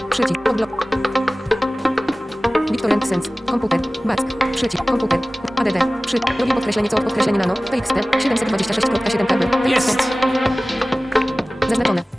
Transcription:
0.00 3.03 G3 medium
0.00 3.03 G4 medium
0.12 closed hi-hat soft
0.12 percussion blips medium
0.22 0.31 C4 medium
0.22 closed hi-hat soft
0.46 0.52 C4 loud
0.46 cross-stick medium
0.46 closed hi-hat soft
0.58 closed hi-hat soft
0.81 closed hi-hat soft
0.81 percussion blips medium
0.92 1.01 C4 medium
0.92 cross-stick soft
0.92 closed hi-hat soft
1.05 closed hi-hat soft
1.05 percussion blips medium
1.15 1.21 C4 loud
1.15 closed hi-hat soft
1.28 closed hi-hat soft
1.28 percussion blips medium
1.51 cross-stick medium
1.51 closed hi-hat soft
1.62 1.71 C4 medium
1.62 closed hi-hat soft
1.85 1.91 C4 loud
1.85 closed hi-hat soft
1.85 percussion blips medium
1.98 cross-stick soft
1.98 closed hi-hat soft
1.98 percussion blips medium
2.08 closed hi-hat soft
2.08 percussion blips medium
2.32 closed hi-hat soft
2.44 2.47 A#3 loud
2.44 closed hi-hat soft
2.55 2.61 D#4 loud
2.55 cross-stick medium
2.67 closed hi-hat soft
2.78 closed hi-hat soft
2.91 2.96 C4 medium
2.91 closed hi-hat soft
2.91 percussion blips medium
3.01 10.47 A#3 medium
3.01 3.07 C4 loud
3.01 10.47 A#4 medium
3.01 closed hi-hat medium
3.01 riser medium
3.14 closed hi-hat soft
3.25 3.35 C2 loud
3.25 closed hi-hat medium
3.37 closed hi-hat soft
3.48 3.57 C4 medium
3.48 closed hi-hat medium
3.71 3.77 C4 loud
3.71 closed hi-hat medium
3.84 4.02 G1 loud
3.84 closed hi-hat soft
3.94 closed hi-hat medium
4.07 4.32 G1 medium
4.18 4.27 C4 medium
4.18 closed hi-hat loud
4.30 4.39 A#1 medium
4.30 closed hi-hat soft
4.41 4.47 C4 loud
4.41 finger snap loud
4.53 closed hi-hat medium
4.64 closed hi-hat medium
4.77 5.08 C2 medium
4.77 closed hi-hat soft
4.87 4.96 C4 medium
4.87 closed hi-hat medium
5.00 closed hi-hat soft
5.11 5.21 C2 loud
5.11 5.17 C4 loud
5.11 closed hi-hat medium
5.23 closed hi-hat soft
5.34 closed hi-hat medium
5.57 5.66 C4 medium
5.57 closed hi-hat medium
5.70 5.88 G1 loud
5.70 closed hi-hat soft
5.81 5.86 C4 loud
5.81 closed hi-hat medium
6.04 closed hi-hat loud
6.16 closed hi-hat soft
6.27 6.52 D#2 medium
6.27 6.36 C4 medium
6.27 finger snap loud
6.40 closed hi-hat medium
6.50 6.60 G1 loud
6.50 6.56 C4 loud
6.50 closed hi-hat loud
6.63 closed hi-hat soft
6.74 closed hi-hat medium
6.86 closed hi-hat soft
6.97 7.07 C2 loud
6.97 7.06 C4 medium
6.97 closed hi-hat loud
7.09 closed hi-hat soft
7.20 7.26 C4 loud
7.20 closed hi-hat medium
7.43 closed hi-hat medium
7.56 7.74 G1 loud
7.56 closed hi-hat soft
7.67 closed hi-hat medium
7.79 8.04 G1 medium
7.90 7.99 C4 medium
7.90 closed hi-hat loud
8.02 8.11 A#1 medium
8.02 closed hi-hat soft
8.13 8.19 C4 medium
8.13 finger snap loud
8.25 closed hi-hat medium
8.36 closed hi-hat loud
8.49 8.80 C2 medium
8.49 closed hi-hat soft
8.60 closed hi-hat medium
8.72 closed hi-hat soft
8.83 8.93 C2 loud
8.83 8.92 C4 medium
8.83 closed hi-hat loud
8.95 closed hi-hat soft
9.06 closed hi-hat medium
9.29 9.38 C4 medium
9.29 closed hi-hat medium
9.42 9.60 G1 loud
9.42 closed hi-hat soft
9.53 9.62 C4 medium
9.53 closed hi-hat medium
9.76 10.19 C2 loud
9.76 9.85 C4 medium
9.76 closed hi-hat loud
9.88 closed hi-hat soft
9.99 10.08 C4 medium
9.99 finger snap loud
10.12 closed hi-hat soft
10.22 10.33 D#2 loud
10.22 10.31 C4 medium
10.22 closed hi-hat loud
10.35 closed hi-hat soft
10.46 12.02 C4 medium
10.46 10.52 C4 loud
10.46 12.02 C5 medium
10.46 kick loud
10.46 closed hi-hat medium
10.46 crash loud
10.58 cross-stick soft
10.58 closed hi-hat soft
10.69 10.79 C2 loud
10.69 open hi-hat medium
10.81 closed hi-hat soft
10.81 percussion blips soft
10.92 11.01 C4 medium
10.92 kick loud
10.92 closed hi-hat medium
11.15 11.21 C4 loud
11.15 cross-stick medium
11.15 open hi-hat medium
11.28 11.46 G1 loud
11.28 closed hi-hat soft
11.39 kick loud
11.39 closed hi-hat medium
11.51 11.76 G1 medium
11.62 11.71 C4 medium
11.62 cross-stick soft
11.62 open hi-hat medium
11.62 percussion blips soft
11.74 11.83 A#1 medium
11.74 closed hi-hat soft
11.85 11.91 C4 loud
11.85 finger snap loud
11.85 kick loud
11.98 closed hi-hat medium

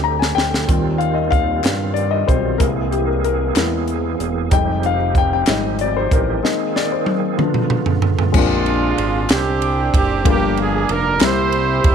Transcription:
0.00 0.33 D2 medium
0.00 0.67 D3 medium
0.00 0.67 G3 soft
0.00 0.70 G#3 soft
0.00 0.68 C4 soft
0.00 4.48 C4 medium
0.00 0.71 D4 soft
0.00 0.65 G4 medium
0.00 0.71 A#4 medium
0.00 0.70 C5 medium
0.00 0.71 A#5 medium
0.19 0.35 G#5 medium
0.19 snare medium
0.35 0.66 D2 medium
0.35 1.02 G5 loud
0.35 snare medium
0.54 snare medium
0.67 1.60 D#2 loud
0.67 2.58 D#3 medium
0.67 2.27 G3 soft
0.67 2.58 G3 medium
0.67 2.28 C4 soft
0.67 2.58 F4 medium
0.67 2.28 F4 medium
0.67 kick loud
0.67 closed hi-hat medium
0.98 1.14 F5 medium
0.98 closed hi-hat soft
1.14 1.19 D#5 medium
1.31 1.97 F5 loud
1.31 kick medium
1.31 closed hi-hat soft
1.64 2.24 G2 medium
1.64 snare loud
1.64 clap medium
1.64 closed hi-hat medium
1.94 2.12 D5 medium
1.94 closed hi-hat soft
2.11 2.28 D#5 medium
2.28 2.58 B1 medium
2.28 2.57 G3 soft
2.28 2.58 C4 soft
2.28 2.58 F4 soft
2.28 2.61 C5 medium
2.28 kick medium
2.28 closed hi-hat medium
2.58 3.52 C2 loud
2.58 4.50 E3 medium
2.58 3.52 G#3 soft
2.58 3.52 A#3 soft
2.58 4.50 A#3 medium
2.58 3.52 E4 medium
2.58 4.50 G#4 medium
2.58 2.66 A#4 medium
2.58 kick loud
2.58 closed hi-hat loud
2.91 3.08 G4 medium
2.91 closed hi-hat soft
3.07 3.22 A#4 medium
3.24 3.55 A#4 medium
3.24 closed hi-hat soft
3.56 4.16 E2 loud
3.56 3.85 G#3 soft
3.56 3.85 A#3 soft
3.56 3.86 E4 soft
3.56 3.86 A#4 medium
3.56 snare medium
3.56 clap medium
3.56 closed hi-hat medium
3.88 closed hi-hat soft
4.20 4.49 E1 medium
4.20 closed hi-hat medium
4.50 5.43 F1 loud
4.50 6.40 F3 medium
4.50 4.94 G3 medium
4.50 4.95 G#3 soft
4.50 6.41 C4 medium
4.50 6.41 D#4 medium
4.50 4.95 D#4 medium
4.50 6.41 G4 medium
4.50 4.85 G5 medium
4.50 kick loud
4.50 closed hi-hat medium
4.83 5.15 F5 medium
4.83 closed hi-hat soft
5.15 5.32 G5 medium
5.15 kick medium
5.15 closed hi-hat soft
5.33 5.49 G5 medium
5.46 6.08 G#1 medium
5.46 5.77 G3 soft
5.46 5.77 G#3 soft
5.46 5.77 D#4 soft
5.46 5.81 D#5 medium
5.46 snare loud
5.46 clap medium
5.46 closed hi-hat medium
5.79 5.97 D5 medium
5.79 closed hi-hat medium
5.97 6.12 C5 medium
6.11 6.41 A1 medium
6.11 6.72 A#4 medium
6.11 kick loud
6.11 closed hi-hat medium
6.43 7.38 D#3 medium
6.43 7.35 G#3 medium
6.43 7.38 A#3 medium
6.43 7.38 C4 medium
6.43 7.35 C4 soft
6.43 7.35 D#4 medium
6.43 7.38 G#4 medium
6.43 snare medium
6.76 6.92 D5 medium
6.76 snare medium
6.92 7.21 C5 medium
7.06 high tom medium
7.38 8.33 C#3 medium
7.38 8.33 D3 medium
7.38 7.81 F3 medium
7.38 8.33 B3 medium
7.38 7.81 B3 medium
7.38 7.81 D4 medium
7.38 8.33 F4 medium
7.38 mid tom medium
7.54 mid tom medium
7.70 mid tom medium
7.86 floor tom medium
8.02 floor tom loud
8.19 floor tom medium
8.32 8.94 A#1 loud
8.32 9.26 A#2 medium
8.32 10.21 G#3 medium
8.32 10.21 C4 medium
8.32 10.22 D4 medium
8.32 kick loud
8.32 crash loud
8.36 9.27 G#3 medium
8.36 9.27 D4 medium
8.36 9.27 F4 medium
8.36 10.23 G4 medium
8.36 10.23 A#4 medium
8.66 ride soft
8.98 9.27 G#1 loud
8.98 ride medium
9.29 9.90 C2 medium
9.29 10.23 C4 medium
9.29 10.23 D4 medium
9.29 9.91 G4 medium
9.29 snare loud
9.29 clap medium
9.29 ride medium
9.62 ride soft
9.94 10.23 F#1 medium
9.94 10.25 G4 medium
9.94 kick loud
9.94 ride medium
10.24 10.85 G1 loud
10.24 11.17 G2 medium
10.24 11.20 F3 medium
10.24 11.20 A#3 medium
10.24 11.21 D4 medium
10.24 11.21 F4 medium
10.24 10.32 G#4 medium
10.24 kick loud
10.24 ride medium
10.28 11.18 A#3 medium
10.28 11.18 D4 medium
10.28 10.57 G4 medium
10.33 11.22 A#4 medium
10.57 10.91 G#4 medium
10.57 ride soft
10.89 11.18 F1 loud
10.89 11.22 A#4 medium
10.89 ride medium
11.20 11.80 C2 loud
11.20 11.95 C3 medium
11.20 11.95 G3 medium
11.20 11.95 A#3 medium
11.20 11.95 C4 medium
11.20 11.95 E4 medium
11.20 11.95 G4 medium
11.20 11.95 A#4 medium
11.20 snare loud
11.20 clap medium
11.20 ride medium
11.25 11.94 C5 loud
11.52 ride soft
11.84 11.95 E1 loud
11.84 kick loud
11.84 ride medium

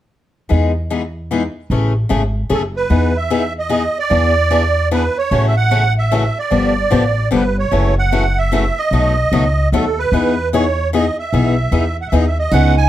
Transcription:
0.49 1.47 E2 medium
0.49 0.70 E3 soft
0.49 0.71 G#3 medium
0.49 0.71 B3 soft
0.49 0.71 D#4 medium
0.49 0.71 G#4 medium
0.90 1.01 E3 medium
0.90 1.01 G#3 medium
0.90 1.02 B3 medium
0.90 1.02 D#4 medium
0.90 1.02 G#4 medium
1.31 1.42 E3 medium
1.31 1.42 G#3 medium
1.31 1.42 B3 medium
1.31 1.42 D#4 medium
1.31 1.42 G#4 medium
1.70 2.02 A1 medium
1.70 1.92 C#3 medium
1.70 1.92 E3 medium
1.70 1.92 A3 medium
1.70 1.92 C#4 medium
1.70 1.92 G#4 medium
2.09 2.44 G#1 medium
2.09 2.21 C#3 medium
2.09 2.21 E3 medium
2.09 2.21 A3 medium
2.09 2.21 C#4 medium
2.09 2.21 G#4 medium
2.50 2.84 F#1 medium
2.50 2.61 C#3 medium
2.50 2.61 E3 medium
2.50 2.61 A3 medium
2.50 2.61 C#4 medium
2.50 2.61 G#4 medium
2.50 2.63 A4 medium
2.76 3.17 B4 medium
2.90 3.86 E2 medium
2.90 3.11 E3 medium
2.90 3.11 B3 medium
2.90 3.11 D#4 medium
2.90 3.11 G#4 medium
3.17 3.53 E5 medium
3.30 3.42 E3 medium
3.30 3.42 B3 medium
3.30 3.42 D#4 medium
3.30 3.42 G#4 medium
3.59 3.98 D#5 medium
3.69 3.81 E3 medium
3.69 3.81 B3 medium
3.69 3.82 D#4 medium
3.69 3.82 G#4 medium
3.99 4.89 D5 medium
4.10 5.07 E2 medium
4.10 4.31 E3 medium
4.10 4.32 B3 medium
4.10 4.32 D4 medium
4.10 4.32 G#4 medium
4.51 4.62 E3 medium
4.51 4.62 B3 medium
4.51 4.62 D4 medium
4.51 4.62 G#4 medium
4.91 5.02 E3 medium
4.91 5.02 B3 medium
4.91 5.02 D4 medium
4.91 5.02 G#4 medium
4.91 5.17 B4 medium
5.18 5.46 C#5 medium
5.31 6.27 A1 medium
5.31 5.52 C#3 medium
5.31 5.52 E3 soft
5.31 5.52 A3 medium
5.31 5.53 C#4 medium
5.31 5.53 F#4 medium
5.47 5.56 E5 medium
5.57 5.94 F#5 loud
5.71 5.82 C#3 medium
5.71 5.82 E3 medium
5.71 5.82 A3 medium
5.71 5.82 C#4 medium
5.71 5.83 F#4 medium
5.99 6.38 E5 medium
6.11 6.23 C#3 medium
6.11 6.23 E3 medium
6.11 6.22 A3 medium
6.11 6.23 C#4 medium
6.11 6.23 F#4 medium
6.39 7.29 D5 medium
6.51 6.83 G1 medium
6.51 6.72 D3 medium
6.51 6.72 F3 medium
6.51 6.72 B3 medium
6.51 6.73 D4 medium
6.51 6.73 G4 medium
6.90 7.26 A1 medium
6.90 7.02 D3 medium
6.90 7.02 F3 medium
6.90 7.02 B3 medium
6.90 7.03 D4 medium
6.90 7.03 G4 medium
7.31 7.66 G1 medium
7.31 7.42 D3 medium
7.31 7.43 F3 medium
7.31 7.43 B3 medium
7.31 7.43 D4 medium
7.31 7.42 G4 medium
7.36 7.57 B4 medium
7.59 7.95 C#5 medium
7.71 8.68 F#1 medium
7.71 7.92 C#3 medium
7.71 7.93 E3 medium
7.71 7.93 A3 medium
7.71 7.93 C#4 medium
7.71 7.93 F#4 medium
7.99 8.39 F#5 medium
8.12 8.23 C#3 medium
8.12 8.23 E3 medium
8.12 8.23 A3 medium
8.12 8.23 C#4 medium
8.12 8.23 F#4 medium
8.38 8.79 E5 medium
8.52 8.63 C#3 medium
8.52 8.63 E3 medium
8.52 8.63 A3 medium
8.52 8.63 C#4 medium
8.52 8.63 F#4 medium
8.78 9.69 D#5 medium
8.91 9.23 B1 medium
8.91 9.13 B2 medium
8.91 9.13 F#3 medium
8.91 9.13 A3 medium
8.91 9.14 D#4 medium
8.91 9.14 F#4 medium
9.32 9.66 C#2 medium
9.32 9.43 B2 medium
9.32 9.43 F#3 medium
9.32 9.43 A3 medium
9.32 9.44 D#4 medium
9.32 9.43 F#4 medium
9.72 10.06 D#2 medium
9.72 9.84 B2 medium
9.72 9.84 F#3 medium
9.72 9.84 A3 medium
9.72 9.84 D#4 medium
9.72 9.84 F#4 medium
9.72 9.99 A4 medium
9.99 10.49 B4 medium
10.12 11.08 E2 medium
10.12 10.34 E3 medium
10.12 10.34 B3 medium
10.12 10.34 D#4 medium
10.12 10.34 G#4 medium
10.53 10.64 E3 medium
10.53 10.64 B3 medium
10.53 10.64 D#4 medium
10.53 10.64 G#4 medium
10.53 10.90 C#5 medium
10.93 11.04 E3 medium
10.93 11.04 B3 medium
10.93 11.04 D#4 medium
10.93 11.04 G#4 medium
10.93 11.17 D#5 medium
11.19 11.97 E5 medium
11.33 11.64 B1 medium
11.33 11.54 E3 medium
11.33 11.54 B3 medium
11.33 11.54 D#4 medium
11.33 11.54 G#4 medium
11.72 12.06 E2 medium
11.72 11.83 E3 medium
11.72 11.83 B3 medium
11.72 11.83 D#4 medium
11.72 11.84 G#4 medium
12.01 12.07 F#5 medium
12.08 12.46 D#2 medium
12.08 12.23 E3 medium
12.08 12.15 E5 medium
12.13 12.24 B3 medium
12.13 12.24 D#4 medium
12.13 12.24 G#4 medium
12.13 12.26 D#5 medium
12.27 12.38 E5 medium
12.39 12.52 D#5 medium
12.52 12.89 C#2 medium
12.52 12.74 C#3 medium
12.52 12.74 E3 medium
12.52 12.74 B3 medium
12.52 12.74 C#4 medium
12.52 12.89 D#4 medium
12.52 12.74 G#4 medium
12.52 12.75 F#5 loud
12.77 12.89 G#5 loud

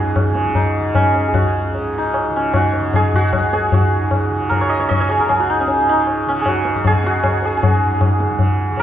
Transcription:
0.00 1.30 C#2 medium
0.00 1.78 G#2 medium
0.00 0.29 C#3 medium
0.00 0.95 C#4 medium
0.00 0.55 D#4 medium
0.00 1.34 F#4 medium
0.00 1.28 G#4 medium
0.00 0.25 A#4 loud
0.16 tabla na medium
0.16 tabla ge medium
0.29 0.79 C#3 medium
0.35 tabla te medium
0.45 tabla ge medium
0.55 1.98 D#4 medium
0.55 tabla tin medium
0.55 tabla ge medium
0.79 2.29 C#3 medium
0.95 2.36 C#4 loud
0.95 tabla tin medium
0.95 tabla ge medium
1.14 tabla na medium
1.28 3.31 C#2 medium
1.28 2.95 G#4 medium
1.34 2.55 F#4 medium
1.34 tabla na medium
1.34 tabla ge medium
1.74 3.81 G#2 medium
1.74 tabla tin medium
1.98 5.49 D#4 medium
2.14 tabla na medium
2.29 2.80 C#3 medium
2.36 5.60 C#4 medium
2.54 3.15 F#4 medium
2.54 tabla na medium
2.54 tabla ge medium
2.73 tabla te medium
2.80 4.30 C#3 medium
2.93 3.53 G#4 loud
2.93 tabla na medium
2.93 tabla ge medium
3.14 3.74 F#4 loud
3.14 tabla ge medium
3.31 5.28 C#2 medium
3.31 tabla na medium
3.31 tabla ge medium
3.53 5.09 G#4 medium
3.53 tabla te medium
3.72 5.39 F#4 medium
3.72 tabla tin loud
3.72 tabla ge medium
3.81 5.79 G#2 medium
4.11 tabla na medium
4.11 tabla ge medium
4.30 4.79 C#3 medium
4.49 5.20 A#4 loud
4.49 tabla tin medium
4.49 tabla ge medium
4.61 4.79 C#5 loud
4.69 4.88 D#5 loud
4.79 6.26 C#3 medium
4.79 5.00 C#5 medium
4.89 7.26 D#5 loud
4.89 tabla tin medium
4.89 tabla ge medium
5.00 7.55 C#5 loud
5.09 5.29 G#4 medium
5.09 tabla na medium
5.19 8.05 A#4 medium
5.19 tabla ke medium
5.28 7.26 C#2 medium
5.28 6.41 G#4 loud
5.28 tabla na medium
5.28 tabla ge medium
5.40 6.48 F#4 medium
5.50 5.89 D#4 medium
5.60 6.28 C#4 medium
5.68 tabla tin medium
5.79 7.73 G#2 medium
5.89 8.83 D#4 loud
6.07 tabla na medium
6.26 6.75 C#3 medium
6.26 8.83 C#4 loud
6.41 6.87 G#4 medium
6.46 7.06 F#4 medium
6.46 tabla na medium
6.46 tabla ge medium
6.65 tabla te medium
6.75 8.21 C#3 medium
6.75 tabla ge medium
6.85 7.45 G#4 loud
6.85 tabla na medium
6.85 tabla ge medium
7.04 7.63 F#4 loud
7.04 tabla te medium
7.24 8.83 C#2 medium
7.24 tabla na loud
7.24 tabla ge medium
7.42 7.57 G#4 loud
7.42 tabla te medium
7.57 8.83 G#4 medium
7.63 8.83 F#4 medium
7.63 tabla tin medium
7.63 tabla ge medium
7.73 8.83 G#2 medium
8.01 tabla na medium
8.01 tabla ge medium
8.20 8.70 C#3 medium
8.20 tabla te medium
8.30 tabla ge medium
8.39 tabla tin medium
8.39 tabla ge medium
8.70 8.83 C#3 medium
8.77 8.83 A#4 loud
8.77 tabla tin medium
8.77 tabla ge medium

